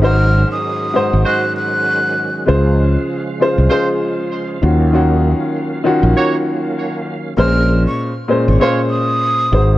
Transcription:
Already playing: fretless electric bass G#1, tonewheel organ D#3 F#3 G#3 C#4 F#4
0.02 upright piano G#2 G#3 F#4 C5, flute F6
0.52 flute D#6
0.94 upright piano G#2 G#3 F#4 C5
1.13 fretless electric bass G#1
1.25 horn section G#3 F#4 C5, flute F#6
1.57 flute F#6
2.46 fretless electric bass C#2, upright piano C#3 G#3 F4 C5, tonewheel organ C#3 F3 F5
3.40 upright piano C#3 G#3 F4 C5
3.58 fretless electric bass C2
3.69 upright piano C#3 G#3 F4 C5, horn section G#3 F4 C5
4.62 fretless electric bass D#2, upright piano D#3 C#4 F4 F#4, tonewheel organ D#3 F#3 A#3 C#4
4.93 upright piano D#3 C#4 F4 F#4
5.84 upright piano D#3 C#4 F4 F#4
6.03 fretless electric bass A#1
6.17 horn section A#3 F#4 C#5
7.37 fretless electric bass A#1, upright piano A#2 G#3 C#4 C5, flute F6
7.87 flute C#6
8.28 upright piano A#2 G#3 C#4 C5
8.48 fretless electric bass G#1
8.60 upright piano A#2 G#3 C#4 C5, horn section G#3 F4 C#5
8.90 flute D#6
9.52 fretless electric bass G#1, upright piano G#2 G#3 F#4 C5

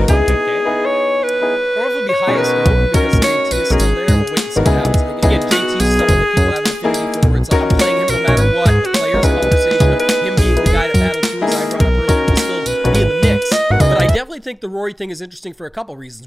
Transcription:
0.00 grand piano F#4
0.08 analog synth bass C#2, grand piano B3 D#4 E4 G#4, alto saxophone G#4, kick, closed hi-hat, tambourine
0.28 analog synth bass C2, closed hi-hat
0.65 grand piano B3 D#4 E4 G#4
0.86 alto saxophone C#5
1.24 alto saxophone B4
1.41 grand piano B3 D#4 E4 G#4
2.09 alto saxophone C#5
2.27 grand piano B2 C#4 D#4 F#4 G#4
2.35 grand piano A#4, alto saxophone B4
2.66 analog synth bass B1, kick, closed hi-hat
2.94 grand piano C#4 D#4 F#4 A#4, alto saxophone A#4, kick, closed hi-hat, tambourine
3.13 analog synth bass A#1, kick, closed hi-hat
3.22 alto saxophone C#5, snare, clap, closed hi-hat, tambourine
3.51 analog synth bass B1, alto saxophone B4, closed hi-hat, tambourine
3.70 analog synth bass B1, grand piano C#4 D#4 F#4 A#4, alto saxophone G#4, closed hi-hat
3.80 analog synth bass G#1, closed hi-hat, tambourine
4.08 analog synth bass G#2, kick, closed hi-hat, tambourine
4.27 closed hi-hat
4.37 snare, clap, closed hi-hat, tambourine
4.56 analog synth bass G#1, grand piano B3 D#4 F#4 A#4
4.65 analog synth bass C#2, grand piano B3 D#4 E4 G#4, kick, closed hi-hat, tambourine
4.85 analog synth bass C2, closed hi-hat
4.94 kick, closed hi-hat
5.22 analog synth bass C#2, grand piano B3 D#4 E4 G#4, kick, closed hi-hat, tambourine
5.42 closed hi-hat
5.51 alto saxophone F#4, snare, clap, closed hi-hat, tambourine
5.80 analog synth bass B1, alto saxophone G#4, closed hi-hat, tambourine
5.98 grand piano B3 D#4 E4 A#4, closed hi-hat
6.09 analog synth bass F#1, kick, closed hi-hat, tambourine
6.37 analog synth bass F#2, kick, closed hi-hat, tambourine
6.56 closed hi-hat
6.66 snare, clap, closed hi-hat, tambourine
6.84 grand piano A#3 D#4 E4 G#4
6.94 closed hi-hat, tambourine
7.14 closed hi-hat
7.23 analog synth bass B1, kick, closed hi-hat
7.51 grand piano C#4 D#4 F#4 A#4, kick, closed hi-hat, tambourine
7.70 analog synth bass A#1, kick, closed hi-hat
7.79 alto saxophone C#5, snare, clap, closed hi-hat, tambourine
8.08 analog synth bass B1, alto saxophone A#4, closed hi-hat, tambourine
8.27 analog synth bass B1, grand piano C#4 D#4 F#4 C#5, closed hi-hat
8.37 analog synth bass G#1, alto saxophone B4, closed hi-hat, tambourine
8.66 analog synth bass G#2, alto saxophone G#4, kick, closed hi-hat, tambourine
8.85 alto saxophone F#4, closed hi-hat
8.94 alto saxophone C#5, snare, clap, closed hi-hat, tambourine
9.13 analog synth bass G#1, grand piano B3 D#4 F#4 A#4
9.23 analog synth bass C#2, grand piano B3 D#4 E4 G#4, alto saxophone B4, kick, closed hi-hat, tambourine
9.42 analog synth bass C2, closed hi-hat
9.52 kick, closed hi-hat
9.71 snare
9.80 analog synth bass C#2, grand piano B3 D#4 E4 G#4, kick, closed hi-hat, tambourine
10.00 alto saxophone B4, closed hi-hat
10.09 snare, clap, closed hi-hat, tambourine
10.37 analog synth bass B1, alto saxophone G#4, kick, open hi-hat, tambourine
10.56 grand piano B3 D#4 E4 B4, closed hi-hat
10.66 analog synth bass F#1, alto saxophone A#4, kick, closed hi-hat, tambourine
10.94 analog synth bass F#2, kick, closed hi-hat, tambourine
11.14 closed hi-hat
11.23 snare, clap, closed hi-hat, tambourine
11.41 grand piano G#3 D#4 E4 G#4
11.48 grand piano A#3, open hi-hat, tambourine
11.71 closed hi-hat
11.80 analog synth bass B1, alto saxophone A#4, kick, closed hi-hat
12.08 grand piano C#4 D#4 F#4 A#4, kick, closed hi-hat, tambourine
12.28 analog synth bass A#1, kick, closed hi-hat
12.37 snare, clap, closed hi-hat, tambourine
12.66 analog synth bass B1, alto saxophone B4, closed hi-hat, tambourine
12.84 analog synth bass B1, grand piano C#4 D#4 F#4 B4, closed hi-hat
12.94 analog synth bass G#1, alto saxophone B4, closed hi-hat, tambourine
13.23 analog synth bass G#2, kick, closed hi-hat, tambourine
13.42 closed hi-hat
13.52 alto saxophone D#5, snare, clap, closed hi-hat, tambourine
13.70 analog synth bass G#1, grand piano B3 D#4 F#4 A#4, alto saxophone F#5
13.79 analog synth bass C#2, grand piano B3 D#4 E4 G#4, alto saxophone D#5, kick, closed hi-hat, tambourine
13.99 analog synth bass C2, closed hi-hat
14.09 alto saxophone E5, kick, closed hi-hat

